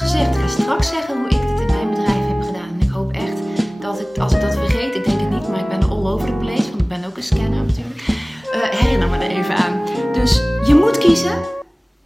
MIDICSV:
0, 0, Header, 1, 5, 480
1, 0, Start_track
1, 0, Tempo, 750000
1, 845, Time_signature, 4, 2, 24, 8
1, 7436, End_track
2, 0, Start_track
2, 0, Title_t, "Flugelhorn"
2, 0, Program_c, 0, 56
2, 0, Note_on_c, 0, 64, 84
2, 57, Note_on_c, 0, 65, 82
2, 67, Note_off_c, 0, 64, 0
2, 211, Note_off_c, 0, 65, 0
2, 217, Note_on_c, 0, 67, 84
2, 360, Note_off_c, 0, 67, 0
2, 375, Note_on_c, 0, 68, 85
2, 519, Note_off_c, 0, 68, 0
2, 537, Note_on_c, 0, 64, 78
2, 696, Note_on_c, 0, 67, 85
2, 706, Note_off_c, 0, 64, 0
2, 853, Note_on_c, 0, 68, 101
2, 862, Note_off_c, 0, 67, 0
2, 1016, Note_on_c, 0, 70, 87
2, 1025, Note_off_c, 0, 68, 0
2, 1176, Note_on_c, 0, 68, 88
2, 1185, Note_off_c, 0, 70, 0
2, 1650, Note_off_c, 0, 68, 0
2, 2775, Note_on_c, 0, 75, 110
2, 2907, Note_off_c, 0, 75, 0
2, 2918, Note_on_c, 0, 73, 109
2, 3002, Note_off_c, 0, 73, 0
2, 3009, Note_on_c, 0, 71, 88
2, 3250, Note_on_c, 0, 68, 88
2, 3260, Note_off_c, 0, 71, 0
2, 3391, Note_off_c, 0, 68, 0
2, 3395, Note_on_c, 0, 66, 82
2, 3448, Note_off_c, 0, 66, 0
2, 3457, Note_on_c, 0, 63, 54
2, 3490, Note_on_c, 0, 64, 78
2, 3500, Note_off_c, 0, 63, 0
2, 3728, Note_off_c, 0, 64, 0
2, 5414, Note_on_c, 0, 72, 92
2, 5633, Note_off_c, 0, 72, 0
2, 5655, Note_on_c, 0, 70, 96
2, 5799, Note_off_c, 0, 70, 0
2, 5814, Note_on_c, 0, 68, 83
2, 5959, Note_off_c, 0, 68, 0
2, 5973, Note_on_c, 0, 67, 88
2, 6136, Note_on_c, 0, 68, 80
2, 6146, Note_off_c, 0, 67, 0
2, 6376, Note_on_c, 0, 70, 95
2, 6386, Note_off_c, 0, 68, 0
2, 6620, Note_on_c, 0, 72, 115
2, 6630, Note_off_c, 0, 70, 0
2, 6778, Note_on_c, 0, 73, 104
2, 6787, Note_off_c, 0, 72, 0
2, 7436, Note_off_c, 0, 73, 0
2, 7436, End_track
3, 0, Start_track
3, 0, Title_t, "Grand piano"
3, 0, Program_c, 1, 0
3, 118, Note_on_c, 1, 52, 66
3, 120, Note_on_c, 1, 58, 62
3, 123, Note_on_c, 1, 60, 54
3, 126, Note_on_c, 1, 68, 69
3, 420, Note_off_c, 1, 52, 0
3, 421, Note_off_c, 1, 58, 0
3, 423, Note_off_c, 1, 60, 0
3, 424, Note_off_c, 1, 68, 0
3, 1077, Note_on_c, 1, 53, 77
3, 1081, Note_on_c, 1, 55, 51
3, 1081, Note_on_c, 1, 63, 71
3, 1086, Note_on_c, 1, 79, 86
3, 1122, Note_on_c, 1, 56, 70
3, 1134, Note_off_c, 1, 55, 0
3, 1764, Note_off_c, 1, 53, 0
3, 1766, Note_off_c, 1, 63, 0
3, 1768, Note_off_c, 1, 79, 0
3, 1786, Note_off_c, 1, 56, 0
3, 2038, Note_on_c, 1, 53, 81
3, 2039, Note_on_c, 1, 56, 75
3, 2041, Note_on_c, 1, 63, 73
3, 2046, Note_on_c, 1, 67, 85
3, 2283, Note_off_c, 1, 63, 0
3, 2285, Note_off_c, 1, 67, 0
3, 2399, Note_off_c, 1, 53, 0
3, 2399, Note_off_c, 1, 56, 0
3, 2429, Note_on_c, 1, 68, 70
3, 2432, Note_on_c, 1, 63, 59
3, 2519, Note_off_c, 1, 68, 0
3, 2521, Note_off_c, 1, 63, 0
3, 2522, Note_on_c, 1, 72, 62
3, 2527, Note_on_c, 1, 67, 56
3, 2663, Note_off_c, 1, 72, 0
3, 2666, Note_off_c, 1, 67, 0
3, 2673, Note_on_c, 1, 75, 62
3, 2676, Note_on_c, 1, 70, 51
3, 2758, Note_on_c, 1, 52, 69
3, 2760, Note_on_c, 1, 59, 68
3, 2764, Note_on_c, 1, 61, 62
3, 2766, Note_on_c, 1, 68, 70
3, 2900, Note_off_c, 1, 75, 0
3, 2902, Note_off_c, 1, 70, 0
3, 2946, Note_off_c, 1, 52, 0
3, 2947, Note_off_c, 1, 59, 0
3, 2949, Note_off_c, 1, 61, 0
3, 2950, Note_off_c, 1, 68, 0
3, 3479, Note_on_c, 1, 51, 54
3, 3483, Note_on_c, 1, 56, 62
3, 3484, Note_on_c, 1, 58, 63
3, 3486, Note_on_c, 1, 66, 69
3, 3520, Note_on_c, 1, 52, 59
3, 3533, Note_off_c, 1, 51, 0
3, 3953, Note_off_c, 1, 52, 0
3, 3955, Note_off_c, 1, 56, 0
3, 3958, Note_off_c, 1, 58, 0
3, 3961, Note_off_c, 1, 66, 0
3, 3963, Note_on_c, 1, 52, 71
3, 3964, Note_on_c, 1, 56, 64
3, 3968, Note_on_c, 1, 58, 66
3, 3971, Note_on_c, 1, 66, 83
3, 4263, Note_off_c, 1, 52, 0
3, 4263, Note_off_c, 1, 56, 0
3, 4265, Note_off_c, 1, 58, 0
3, 4267, Note_off_c, 1, 66, 0
3, 4680, Note_on_c, 1, 51, 74
3, 4684, Note_on_c, 1, 56, 69
3, 4686, Note_on_c, 1, 60, 64
3, 4688, Note_on_c, 1, 67, 81
3, 4867, Note_off_c, 1, 51, 0
3, 4869, Note_off_c, 1, 56, 0
3, 4870, Note_off_c, 1, 60, 0
3, 4871, Note_off_c, 1, 67, 0
3, 5883, Note_on_c, 1, 53, 66
3, 5885, Note_on_c, 1, 55, 50
3, 5887, Note_on_c, 1, 63, 64
3, 5889, Note_on_c, 1, 79, 78
3, 5926, Note_on_c, 1, 56, 67
3, 5936, Note_off_c, 1, 55, 0
3, 6363, Note_on_c, 1, 49, 67
3, 6364, Note_on_c, 1, 58, 63
3, 6368, Note_on_c, 1, 60, 67
3, 6370, Note_on_c, 1, 68, 70
3, 6548, Note_off_c, 1, 49, 0
3, 6549, Note_off_c, 1, 58, 0
3, 6551, Note_off_c, 1, 60, 0
3, 6552, Note_off_c, 1, 68, 0
3, 6567, Note_off_c, 1, 53, 0
3, 6569, Note_off_c, 1, 63, 0
3, 6569, Note_off_c, 1, 79, 0
3, 6588, Note_off_c, 1, 56, 0
3, 6842, Note_on_c, 1, 49, 71
3, 6845, Note_on_c, 1, 58, 51
3, 6847, Note_on_c, 1, 48, 62
3, 6849, Note_on_c, 1, 68, 72
3, 7142, Note_off_c, 1, 49, 0
3, 7144, Note_off_c, 1, 58, 0
3, 7145, Note_off_c, 1, 48, 0
3, 7146, Note_off_c, 1, 68, 0
3, 7436, End_track
4, 0, Start_track
4, 0, Title_t, "Upright bass"
4, 0, Program_c, 2, 32
4, 0, Note_on_c, 2, 36, 98
4, 279, Note_off_c, 2, 36, 0
4, 842, Note_on_c, 2, 29, 100
4, 1041, Note_off_c, 2, 29, 0
4, 1324, Note_on_c, 2, 36, 93
4, 1522, Note_off_c, 2, 36, 0
4, 1804, Note_on_c, 2, 36, 92
4, 2002, Note_off_c, 2, 36, 0
4, 2669, Note_on_c, 2, 36, 95
4, 2747, Note_off_c, 2, 36, 0
4, 2762, Note_on_c, 2, 37, 101
4, 2961, Note_off_c, 2, 37, 0
4, 3245, Note_on_c, 2, 32, 100
4, 3442, Note_off_c, 2, 32, 0
4, 3724, Note_on_c, 2, 30, 89
4, 4119, Note_off_c, 2, 30, 0
4, 4685, Note_on_c, 2, 32, 101
4, 4882, Note_off_c, 2, 32, 0
4, 5166, Note_on_c, 2, 39, 77
4, 5363, Note_off_c, 2, 39, 0
4, 5644, Note_on_c, 2, 29, 99
4, 5842, Note_off_c, 2, 29, 0
4, 6513, Note_on_c, 2, 32, 89
4, 6589, Note_off_c, 2, 32, 0
4, 6603, Note_on_c, 2, 34, 113
4, 6801, Note_off_c, 2, 34, 0
4, 7085, Note_on_c, 2, 41, 95
4, 7283, Note_off_c, 2, 41, 0
4, 7436, End_track
5, 0, Start_track
5, 0, Title_t, "Drums"
5, 127, Note_on_c, 9, 42, 66
5, 191, Note_off_c, 9, 42, 0
5, 266, Note_on_c, 9, 42, 46
5, 330, Note_off_c, 9, 42, 0
5, 358, Note_on_c, 9, 42, 90
5, 377, Note_on_c, 9, 38, 117
5, 422, Note_off_c, 9, 42, 0
5, 441, Note_off_c, 9, 38, 0
5, 509, Note_on_c, 9, 36, 81
5, 573, Note_off_c, 9, 36, 0
5, 604, Note_on_c, 9, 42, 71
5, 668, Note_off_c, 9, 42, 0
5, 843, Note_on_c, 9, 36, 114
5, 843, Note_on_c, 9, 42, 103
5, 907, Note_off_c, 9, 36, 0
5, 907, Note_off_c, 9, 42, 0
5, 1082, Note_on_c, 9, 36, 92
5, 1083, Note_on_c, 9, 42, 69
5, 1146, Note_off_c, 9, 36, 0
5, 1147, Note_off_c, 9, 42, 0
5, 1317, Note_on_c, 9, 42, 87
5, 1333, Note_on_c, 9, 38, 108
5, 1381, Note_off_c, 9, 42, 0
5, 1397, Note_off_c, 9, 38, 0
5, 1559, Note_on_c, 9, 42, 65
5, 1623, Note_off_c, 9, 42, 0
5, 1800, Note_on_c, 9, 42, 76
5, 1803, Note_on_c, 9, 36, 89
5, 1864, Note_off_c, 9, 42, 0
5, 1867, Note_off_c, 9, 36, 0
5, 2047, Note_on_c, 9, 42, 62
5, 2111, Note_off_c, 9, 42, 0
5, 2188, Note_on_c, 9, 42, 47
5, 2252, Note_off_c, 9, 42, 0
5, 2278, Note_on_c, 9, 42, 94
5, 2297, Note_on_c, 9, 38, 105
5, 2342, Note_off_c, 9, 42, 0
5, 2361, Note_off_c, 9, 38, 0
5, 2524, Note_on_c, 9, 46, 51
5, 2588, Note_off_c, 9, 46, 0
5, 2763, Note_on_c, 9, 36, 114
5, 2763, Note_on_c, 9, 42, 102
5, 2827, Note_off_c, 9, 36, 0
5, 2827, Note_off_c, 9, 42, 0
5, 3002, Note_on_c, 9, 36, 88
5, 3004, Note_on_c, 9, 42, 70
5, 3066, Note_off_c, 9, 36, 0
5, 3068, Note_off_c, 9, 42, 0
5, 3237, Note_on_c, 9, 42, 80
5, 3253, Note_on_c, 9, 38, 107
5, 3301, Note_off_c, 9, 42, 0
5, 3317, Note_off_c, 9, 38, 0
5, 3479, Note_on_c, 9, 42, 66
5, 3543, Note_off_c, 9, 42, 0
5, 3721, Note_on_c, 9, 42, 70
5, 3724, Note_on_c, 9, 36, 84
5, 3785, Note_off_c, 9, 42, 0
5, 3788, Note_off_c, 9, 36, 0
5, 3969, Note_on_c, 9, 42, 67
5, 4033, Note_off_c, 9, 42, 0
5, 4199, Note_on_c, 9, 42, 88
5, 4218, Note_on_c, 9, 38, 110
5, 4263, Note_off_c, 9, 42, 0
5, 4282, Note_off_c, 9, 38, 0
5, 4350, Note_on_c, 9, 36, 90
5, 4414, Note_off_c, 9, 36, 0
5, 4447, Note_on_c, 9, 46, 54
5, 4511, Note_off_c, 9, 46, 0
5, 4684, Note_on_c, 9, 36, 107
5, 4685, Note_on_c, 9, 42, 94
5, 4748, Note_off_c, 9, 36, 0
5, 4749, Note_off_c, 9, 42, 0
5, 4923, Note_on_c, 9, 36, 74
5, 4926, Note_on_c, 9, 42, 74
5, 4987, Note_off_c, 9, 36, 0
5, 4990, Note_off_c, 9, 42, 0
5, 5160, Note_on_c, 9, 42, 77
5, 5176, Note_on_c, 9, 38, 106
5, 5224, Note_off_c, 9, 42, 0
5, 5240, Note_off_c, 9, 38, 0
5, 5404, Note_on_c, 9, 42, 71
5, 5468, Note_off_c, 9, 42, 0
5, 5644, Note_on_c, 9, 42, 81
5, 5645, Note_on_c, 9, 36, 90
5, 5708, Note_off_c, 9, 42, 0
5, 5709, Note_off_c, 9, 36, 0
5, 5890, Note_on_c, 9, 42, 70
5, 5954, Note_off_c, 9, 42, 0
5, 6030, Note_on_c, 9, 42, 47
5, 6094, Note_off_c, 9, 42, 0
5, 6120, Note_on_c, 9, 42, 95
5, 6139, Note_on_c, 9, 38, 106
5, 6184, Note_off_c, 9, 42, 0
5, 6203, Note_off_c, 9, 38, 0
5, 6366, Note_on_c, 9, 42, 69
5, 6430, Note_off_c, 9, 42, 0
5, 6603, Note_on_c, 9, 36, 114
5, 6603, Note_on_c, 9, 42, 93
5, 6667, Note_off_c, 9, 36, 0
5, 6667, Note_off_c, 9, 42, 0
5, 6842, Note_on_c, 9, 36, 81
5, 6845, Note_on_c, 9, 42, 76
5, 6906, Note_off_c, 9, 36, 0
5, 6909, Note_off_c, 9, 42, 0
5, 7077, Note_on_c, 9, 42, 76
5, 7093, Note_on_c, 9, 38, 112
5, 7141, Note_off_c, 9, 42, 0
5, 7157, Note_off_c, 9, 38, 0
5, 7319, Note_on_c, 9, 42, 68
5, 7383, Note_off_c, 9, 42, 0
5, 7436, End_track
0, 0, End_of_file